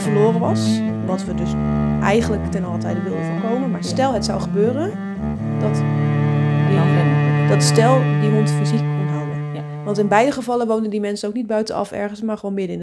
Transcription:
0.06 0.25 D3 medium
0.24 0.44 F3 medium
0.44 0.64 A2 medium
0.66 0.87 A3 medium
0.88 1.08 A2 medium
1.11 1.31 G3 medium
1.30 2.18 D2 medium
2.19 2.42 E2 medium
2.43 2.66 F3 soft
2.67 2.90 A2 soft
2.89 3.14 G3 medium
3.13 3.37 E3 medium
3.37 3.62 G3 soft
3.62 3.87 F3 soft
3.87 4.13 A2 soft
4.12 4.38 D2 soft
4.38 4.65 F3 soft
4.66 4.92 A2 soft
4.92 5.18 G3 soft
5.19 5.42 D2 medium
5.42 7.43 A2 medium
5.42 10.07 D3 medium

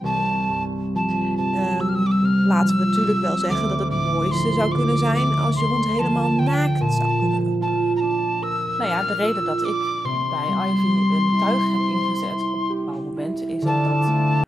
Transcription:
0.04 3.56 C2 soft
0.04 0.63 A5 medium
0.49 1.44 G2 soft
0.95 1.44 F3 soft
0.95 1.36 A5 medium
1.37 2.21 C3 soft
1.37 1.82 A5 medium
1.79 3.56 G3 soft
1.79 1.90 E6 medium
1.89 1.96 F6 soft
1.95 2.08 E6 medium
2.06 2.13 D6 soft
2.11 2.26 E6 medium
2.22 3.06 C3 soft
2.22 2.70 F6 medium
2.64 3.14 F3 soft
2.68 3.49 E6 medium
3.07 3.56 C3 soft
3.49 6.86 D2 medium
3.49 3.88 D6 medium
3.90 4.80 A2 soft
3.90 4.33 D6 medium
4.31 4.80 F3 soft
4.31 4.73 C6 medium
4.72 5.57 D3 soft
4.72 5.14 D6 medium
5.15 6.86 A3 soft
5.15 5.54 D6 medium
5.56 6.38 D3 soft
5.56 6.00 C6 medium
5.99 6.46 F3 soft
5.99 6.40 A5 medium
6.39 6.86 D3 medium
6.39 6.48 G5 medium
6.47 6.55 A5 medium
6.53 6.83 G5 medium
6.80 10.10 A#2 medium
6.80 7.36 A5 medium
7.21 10.10 F3 soft
7.61 9.22 F4 medium
7.61 7.93 A5 medium
7.96 8.02 A#5 medium
8.00 8.81 D4 medium
8.00 8.44 A5 medium
8.42 10.54 A#4 soft
8.42 8.84 E6 medium
8.82 9.63 D4 soft
8.82 9.26 F6 medium
9.22 11.38 F4 soft
9.22 9.58 E6 medium
9.58 9.66 E6 medium
9.63 12.43 D4 soft
9.63 10.07 D6 medium
10.04 13.70 C3 medium
10.04 12.72 C6 medium
10.47 13.70 G3 soft
10.89 12.69 G4 soft
11.32 12.23 E4 soft
11.78 13.76 C5 soft
12.23 13.16 E4 soft
12.70 14.44 G4 soft
13.16 14.44 E4 soft
13.62 14.44 D3 medium
13.62 14.44 F3 medium
13.62 14.44 D4 medium
13.62 14.44 A4 medium
13.67 14.44 A5 medium
14.07 14.44 A3 soft

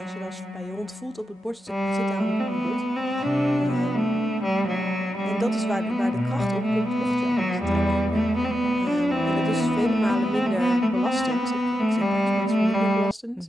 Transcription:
0.00 0.88 F#3 soft
1.69 2.17 G3 medium
2.20 2.38 A3 medium
2.40 2.46 C4 medium
2.48 2.96 B3 medium
2.96 3.20 C4 medium
3.22 3.67 C3 medium
3.22 3.71 D4 medium
3.71 3.95 B3 medium
3.95 4.44 A3 medium
4.43 4.67 G3 medium
4.67 5.16 F#3 medium
5.17 5.42 G3 medium
5.41 5.91 A3 medium
5.91 6.16 B3 medium
6.15 6.40 B2 medium
6.39 6.65 G3 medium
6.63 6.88 A3 medium
6.88 7.37 B3 medium
7.38 7.63 F#3 medium
7.62 8.09 E2 medium
7.62 8.11 G3 medium
8.12 8.37 A3 medium
8.36 8.43 B3 medium
8.44 8.51 C4 medium
8.51 8.86 B3 medium
8.86 9.11 D4 medium
9.11 9.56 E3 medium
9.11 9.59 C4 medium
9.60 9.84 B3 medium
9.85 10.09 A3 medium
10.09 10.33 B3 medium
10.34 10.45 C4 medium
10.46 10.57 A3 medium
10.58 10.80 B3 medium
10.82 10.87 A3 medium
10.94 11.05 B3 medium
11.05 11.29 C4 medium
11.31 11.78 B3 medium
11.80 12.02 A3 medium
12.01 12.49 G3 medium
12.50 12.73 A3 medium
12.74 13.11 G3 medium

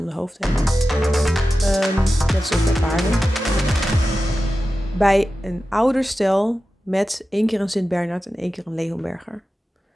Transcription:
0.43 0.65 E1 loud
0.43 2.28 G3 medium
0.43 3.89 E4 medium
0.43 2.28 D5 medium
0.43 clap soft
0.43 riser medium
0.58 closed hi-hat soft
0.67 0.89 E1 medium
0.67 0.79 B4 medium
0.67 open hi-hat loud
0.81 closed hi-hat medium
0.90 1.25 D2 medium
0.90 1.25 A4 medium
0.90 clap soft
1.04 closed hi-hat medium
1.13 open hi-hat medium
1.27 1.35 E2 medium
1.27 1.36 G4 medium
1.27 closed hi-hat medium
1.37 1.72 E1 loud
1.37 clap medium
1.51 closed hi-hat medium
1.60 open hi-hat loud
1.74 closed hi-hat medium
1.83 clap medium
1.97 2.18 E1 loud
2.06 open hi-hat medium
2.20 2.28 E1 loud
2.20 closed hi-hat medium
2.30 3.91 A3 medium
2.30 3.91 C5 loud
2.30 kick loud
2.30 clap medium
2.44 closed hi-hat soft
2.53 2.75 A1 medium
2.53 2.99 E4 medium
2.53 clap medium
2.53 open hi-hat loud
2.67 closed hi-hat medium
2.76 3.11 A1 loud
2.76 kick loud
2.76 clap medium
2.90 closed hi-hat medium
2.99 clap medium
2.99 open hi-hat loud
3.13 3.21 A1 loud
3.13 closed hi-hat medium
3.23 kick loud
3.23 clap medium
3.37 clap medium
3.37 closed hi-hat medium
3.46 3.91 G1 loud
3.46 clap loud
3.46 open hi-hat loud
3.60 clap medium
3.60 closed hi-hat medium
3.69 kick loud
3.69 clap loud
3.76 clap medium
3.83 clap medium
3.88 clap loud
3.93 4.14 E1 loud
3.93 kick loud
3.93 crash medium
3.93 impact medium

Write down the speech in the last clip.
om de hoofd heen. Ehm, net zoals bij paarden. Bij een ouder stel met één keer een Sint-Bernard en één keer een Leonberger.